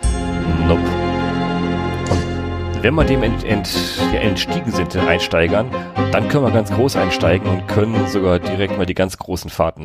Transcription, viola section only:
X:1
M:12/8
L:1/8
Q:3/8=81
K:Fm
V:1 name="Viola section"
[CF]8- [CF]3 z | C C C C C C C C C z C C | C C C C C C C C C z C C |]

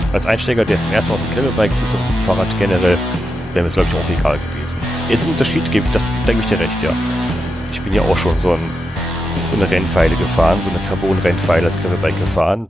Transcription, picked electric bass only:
X:1
M:4/4
L:1/8
Q:"Swing" 1/4=58
K:Em
V:1 name="Picked electric bass" clef=bass
E,,, E,,,2 B,,, A,,, B,,, E,,, E,,, | E,,, E,,,2 B,,, A,,, B,,, E,,, E,,, | E,,, E,,,2 B,,, G,,,4 |]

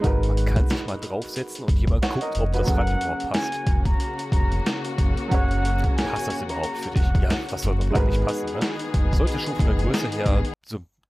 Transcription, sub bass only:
X:1
M:4/4
L:1/16
Q:"Swing 16ths" 1/4=91
K:G#m
V:1 name="Sub bass" clef=bass
G,,,4 z6 F,,,2 z2 ^E,,,2 | F,,,2 z4 ^E,,,2 z2 E,,,2 z2 F,,, z | F,,,4 z6 ^E,,,2 z2 F,,,2 | G,,,2 z4 F,,,2 z2 F,,,2 z2 G,,, z |]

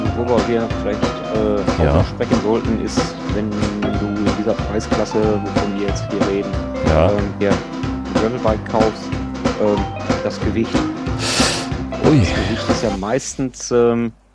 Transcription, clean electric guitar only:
X:1
M:4/4
L:1/8
Q:"Swing" 1/4=185
K:Cmix
V:1 name="Clean electric guitar"
f2 f d3 _e e | e4 z4 | z6 z f- | f3 d f3 a |
g2 f2 e d e d- | d c2 z4 z | z8 | z3 b g _e c B |
G F _E F4 z | z e d c e d c g |]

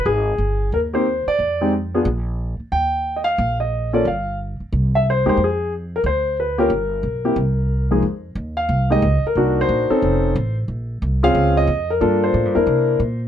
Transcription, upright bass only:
X:1
M:4/4
L:1/8
Q:"Swing" 1/4=181
K:Fm
V:1 name="Upright bass" clef=bass
A,,,2 G,,,2 E,,3 z | F,,4 B,,,3 z | E,,4 B,,,4 | G,,,3 z C,,3 =E,, |
F,,4 =D,,4 | G,,,2 =B,,,2 C,,4 | F,,2 E,,2 C,,2 D,, z | C,,2 B,,, z F,,,2 =A,,,2 |
B,,,2 C,,2 D,,2 F,,2 | G,,2 (3=A,, G,, F,, C,2 B,,2 |]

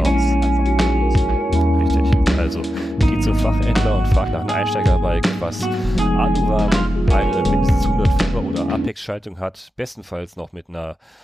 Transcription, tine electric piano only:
X:1
M:4/4
L:1/16
Q:"Swing 16ths" 1/4=81
K:G#m
V:1 name="Tine electric piano"
z3 [DF] [EG] [FA]2 [Ac]2 z6 z | z16 | z4 z [=F_A] ^A [_A_c]2 z4 [^A,^C] [CE] [B,=D] |]
V:2 name="Tine electric piano"
[G,A,CE]8 [D,,=G,A,CE]8 | [G,,F,A,B,D]12- [G,,F,A,B,D]2 [G,,F,A,B,F]2 | [=F,_A,_C_E]8 [=E,,=D,^F,G,B,^C]8 |]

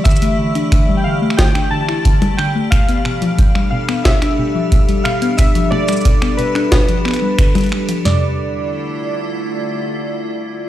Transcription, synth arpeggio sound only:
X:1
M:4/4
L:1/16
Q:1/4=90
K:Ddor
V:1 name="Synth arpeggio sound" clef=bass
D, A, D, D D, G, D, A, D, D D, E D, G, D, A, | B,, B, B,, F, B,, G, B,, B, B,, D B,, F, B,, G, B,, B, | B,, F, B,, G, B,, B, B,, D B,, F, B, G, D, G, G, F, | C,2 z12 z2 |]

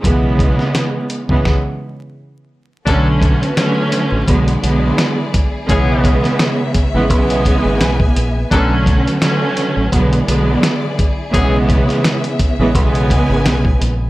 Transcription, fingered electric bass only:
X:1
M:4/4
L:1/16
Q:"Swing 16ths" 1/4=85
K:Bdor
V:1 name="Fingered electric bass" clef=bass
B,,,4 z3 A,,, z8 | B,,,4 z3 A,,, B,,,2 B,,,2 z4 | B,,,4 z3 A,,, B,,,3 G,,, B,,,2 ^A,,,2 | B,,,4 z3 A,,, B,,,2 B,,,2 z4 |
B,,,4 z3 A,,, B,,,3 G,,, B,,,2 ^A,,,2 |]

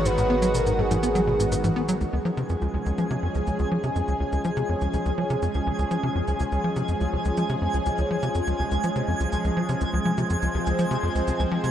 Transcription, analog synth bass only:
X:1
M:4/4
L:1/16
Q:1/4=123
K:G#m
V:1 name="Analog synth bass" clef=bass
G,, G,, B, F, B,, G,, G,, G,, B, F, B,, G,, G,, G,, B, F, | [K:Db] D,, D,, F, C, F,, D,, D,, D,, F, C, F,, D,, D,, D,, F, C, | F,, D,, D,, D,, F, C, F,, D,, D,, D,, F, C, F,, D,, D,, D,, | F, C, F,, D,, D,, D,, F, C, F,, D,, D,, D,, F, C, F,, D,, |
D,, D,, F, C, F,, D,, D,, D,, F, C, F,, D,, D,, D,, F, C, | D,, D,, F, C, F,, D,, D,, D,, F, C, F,, D,, D,, D,, F, C, |]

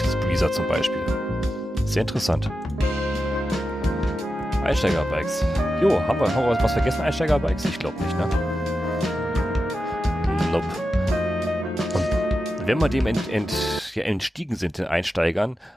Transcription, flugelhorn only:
X:1
M:4/4
L:1/16
Q:"Swing 16ths" 1/4=87
K:Db
V:1 name="Flugelhorn"
c12- c2 A2 | c4 B4 A3 c3 d2 | e4 f6 z4 =G2 | c4 B4 ^G3 G3 d2 |
e2 e2 e6 z4 =A2 |]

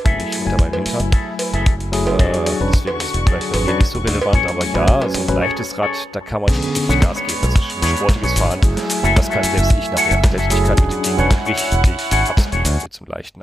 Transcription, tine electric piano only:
X:1
M:4/4
L:1/16
Q:1/4=112
K:Bdor
V:1 name="Tine electric piano"
[F,A,Eg]3 [F,A,Eg]8- [F,A,Eg]3 [F,A,EG]2 | [F,DG]3 [F,CDB] z4 [F,DG]3 [F,CDB] z4 | [F,Cg]3 [F,CB] [F,Cg]3 [F,CB] z8 | [D,B,CG]3 [D,B,CB] z12 |
[F,A,EG]3 [F,A,Eg]8- [F,A,Eg]3 [F,A,EG]2 | [F,CDG]3 [F,CDB] z12 |]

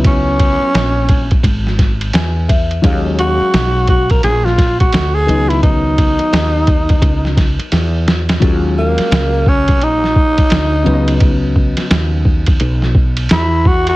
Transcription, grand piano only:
X:1
M:4/4
L:1/8
Q:"Swing 16ths" 1/4=86
K:Dbdor
V:1 name="Grand piano"
z6 a f | z8 | z8 | z8 |
z8 |]
V:2 name="Grand piano"
[G,CEF]6- [G,CEF] z | [G,A,D=f]6- [G,A,Df] [E,G,CE]- | [E,G,CE]6- [E,G,CE] z | [G,A,D=F]6- [G,A,DF] [D,G,CDe]- |
[D,G,CDe]6- [D,G,CDe] z |]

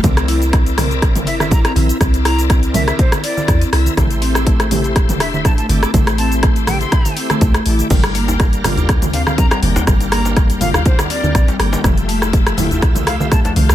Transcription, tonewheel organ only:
X:1
M:4/4
L:1/8
Q:"Swing 16ths" 1/4=122
K:Gdor
V:1 name="Tonewheel organ"
[CEBd]6- [CEBd] [CEBe] | [CEBd]6- [CEBd] [CEBe] | [A,EGc]6- [A,EGc] [A,EGd] | [A,EGc]6- [A,EGc] [A,EGd] |
[DGBf]6- [DGBf] [DGBg] | [DGBf]6- [DGBf] [DGBg] | [A,FGe]6- [A,FGe] [A,FGf] |]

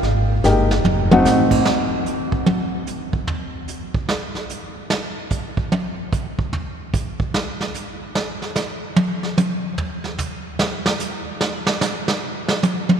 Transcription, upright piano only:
X:1
M:4/4
L:1/8
Q:"Swing" 1/4=148
K:Cphr
V:1 name="Upright piano"
z2 [A,B,EG] z2 [=A,CE_G]3 | [K:Bbm] z8 | z8 | z8 |
z8 | z8 | z8 | z8 |]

